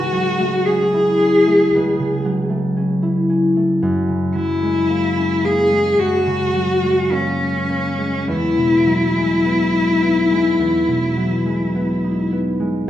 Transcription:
0.00 1.73 C#2 medium
0.00 1.98 C#3 soft
0.00 3.23 G#3 soft
0.00 0.93 E4 soft
0.00 0.67 F#4 medium
0.12 2.24 F#3 soft
0.39 1.46 A3 soft
0.65 1.20 C#4 soft
0.65 2.24 G#4 medium
0.94 3.01 E4 soft
1.21 2.76 C#4 soft
1.47 2.48 A3 soft
1.74 3.88 C#2 soft
1.99 3.87 C#3 soft
2.25 4.34 F#3 soft
2.50 3.55 A3 soft
2.77 3.28 C#4 soft
3.02 6.92 E4 soft
3.29 5.16 C#4 soft
3.56 3.87 A3 soft
3.82 5.98 F#2 medium
4.08 6.25 C#3 soft
4.35 6.53 F#3 soft
4.35 5.46 E4 medium
4.63 5.70 G#3 soft
4.89 5.42 A#3 soft
5.17 7.38 C#4 soft
5.44 7.10 A#3 soft
5.44 6.01 G#4 medium
5.71 6.81 G#3 soft
5.99 8.33 F#2 soft
5.99 7.13 F#4 medium
6.26 8.33 C#3 soft
6.54 8.85 F#3 soft
6.83 7.97 G#3 soft
7.11 7.68 A#3 soft
7.11 8.29 C#4 medium
7.40 8.32 C#4 soft
7.69 8.33 A#3 soft
7.98 9.15 G#3 soft
8.27 10.58 E2 medium
8.27 12.31 E4 medium
8.57 10.87 B2 soft
8.86 11.16 F#3 soft
9.16 10.30 G#3 soft
9.45 10.01 B3 soft
9.73 12.03 D#4 soft
10.02 11.74 B3 soft
10.31 11.44 G#3 soft
10.59 12.87 E2 soft
10.88 12.89 B2 soft
11.17 12.89 F#3 soft
11.46 12.59 G#3 soft
11.75 12.31 B3 soft
12.04 12.89 D#4 soft
12.32 12.89 B3 soft
12.60 12.89 G#3 soft

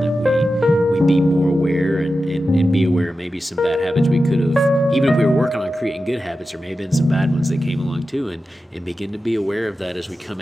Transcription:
0.00 0.95 A#2 medium
0.00 0.96 G#3 soft
0.00 0.96 D4 medium
0.00 0.28 D5 medium
0.26 0.60 C5 medium
0.62 2.81 A#4 medium
1.00 2.44 D#3 medium
1.00 2.44 F#3 soft
1.00 2.44 C#4 medium
2.47 3.00 G#2 soft
2.47 3.00 F#3 soft
2.47 3.01 C4 medium
3.58 4.58 A#4 medium
3.96 5.03 C#3 medium
3.96 5.03 E3 soft
3.96 5.04 A#3 medium
4.56 5.04 C#5 medium
5.08 5.41 C#3 soft
5.08 5.41 E3 soft
5.08 5.41 A#3 medium
5.08 9.11 D#5 loud
6.92 7.99 C#3 medium
6.92 8.00 E3 soft
6.92 8.00 A#3 medium

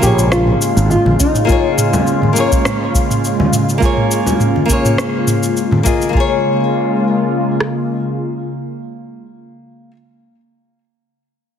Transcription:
0.00 0.54 A#1 medium
0.00 6.11 C#3 medium
0.00 6.11 G#3 medium
0.00 1.43 A#3 medium
0.00 1.45 A#3 medium
0.00 6.11 F4 medium
0.00 1.44 F4 medium
0.00 0.31 G4 medium
0.00 1.46 G#4 medium
0.00 kick medium
0.00 mid tom medium
0.00 cabasa medium
0.06 1.47 C#5 medium
0.19 cabasa soft
0.32 0.90 F4 medium
0.32 cross-stick medium
0.32 cabasa soft
0.47 mid tom medium
0.62 cabasa medium
0.77 0.95 G#1 loud
0.77 cabasa soft
0.90 1.20 F4 medium
0.90 mid tom medium
0.90 cabasa soft
1.06 1.15 A#1 medium
1.06 high conga medium
1.20 1.89 D#4 medium
1.20 kick loud
1.20 cabasa medium
1.35 mid tom medium
1.35 cabasa soft
1.45 2.31 A#3 medium
1.45 2.32 F4 medium
1.49 2.33 G#4 medium
1.49 2.34 C#5 medium
1.49 kick loud
1.49 cabasa soft
1.78 mid tom medium
1.78 cabasa medium
1.93 low conga medium
1.93 cabasa soft
2.07 cabasa soft
2.22 mid tom medium
2.22 high conga medium
2.33 3.77 A#3 medium
2.33 3.78 F4 medium
2.33 cabasa medium
2.38 3.79 G#4 medium
2.38 3.80 C#5 medium
2.52 kick medium
2.52 cabasa soft
2.65 cross-stick medium
2.65 mid tom medium
2.65 cabasa soft
2.95 kick loud
2.95 cabasa medium
3.10 mid tom medium
3.10 cabasa soft
3.24 cabasa soft
3.40 high conga medium
3.40 low conga medium
3.53 mid tom medium
3.53 cabasa medium
3.69 cabasa soft
3.78 4.64 A#3 medium
3.78 4.65 F4 medium
3.82 4.66 G#4 medium
3.82 4.67 C#5 medium
3.82 kick loud
3.82 cabasa soft
3.97 mid tom medium
4.11 cabasa medium
4.26 low conga medium
4.26 cabasa soft
4.40 mid tom medium
4.40 cabasa soft
4.56 high conga medium
4.66 5.81 A#3 medium
4.66 5.82 F4 medium
4.66 kick medium
4.70 5.83 G#4 medium
4.70 5.84 C#5 medium
4.70 cabasa medium
4.85 mid tom medium
4.85 cabasa soft
4.98 cross-stick medium
4.98 cabasa soft
5.27 mid tom medium
5.27 cabasa medium
5.43 cabasa soft
5.57 cabasa soft
5.71 mid tom medium
5.71 high conga medium
5.83 6.08 A#3 medium
5.83 6.11 F4 medium
5.83 6.11 G#4 medium
5.83 6.12 D#5 medium
5.83 kick medium
5.83 cabasa medium
6.02 cabasa soft
6.09 9.91 A#3 medium
6.09 9.93 F4 medium
6.15 9.24 C#3 medium
6.15 9.24 G#3 medium
6.15 9.23 A#3 medium
6.15 9.24 F4 medium
6.15 9.94 G#4 medium
6.15 kick loud
6.20 9.96 C#5 medium
7.60 cross-stick medium

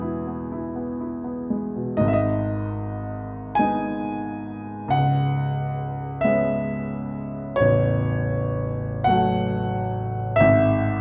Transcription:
0.00 1.96 E2 medium
0.00 1.76 B2 soft
0.00 1.50 G#3 soft
0.00 0.17 B3 soft
0.00 0.41 E4 soft
0.00 0.49 G#4 medium
0.28 0.67 B3 soft
0.52 0.91 E4 soft
0.76 1.16 B3 soft
1.01 1.41 E4 soft
1.24 1.66 B3 soft
1.50 1.91 G#3 soft
1.76 2.02 B2 soft
1.97 4.90 G#1 medium
1.97 4.88 G#2 medium
1.97 2.07 D#5 medium
2.08 2.17 E5 medium
2.13 3.57 D#5 medium
3.55 4.90 G#3 soft
3.55 4.93 G#5 medium
3.60 4.91 B3 soft
3.60 4.91 D#4 soft
4.88 7.53 C#1 medium
4.88 7.52 C#2 medium
4.88 6.23 F#5 medium
6.21 7.55 G#3 soft
6.21 7.55 B3 medium
6.21 7.57 E5 medium
6.25 7.55 C#4 medium
7.56 10.36 A0 medium
7.56 10.36 A1 medium
7.56 9.05 C#5 medium
9.04 10.36 F#3 medium
9.04 10.37 A3 medium
9.04 10.39 F#5 loud
9.09 10.37 F#4 medium
10.36 11.00 G#2 medium
10.36 11.00 E5 loud
10.40 11.00 G#1 medium

